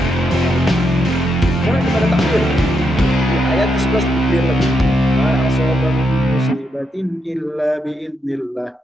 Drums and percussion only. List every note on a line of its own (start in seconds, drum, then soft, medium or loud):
0.31 open hi-hat medium
0.67 snare loud
0.67 open hi-hat medium
1.05 open hi-hat soft
1.42 kick loud
1.42 open hi-hat medium
1.81 open hi-hat medium
2.19 snare medium
2.19 open hi-hat medium
2.58 kick medium
2.58 snare soft
2.58 open hi-hat medium
2.99 kick loud
2.99 crash medium
4.60 snare soft
4.80 kick medium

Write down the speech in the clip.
kepada malaikat. Kemudian kepada takdir. Di ayat ke-11 lebih clear lagi. Ma asaba min musibatin illa biidznillah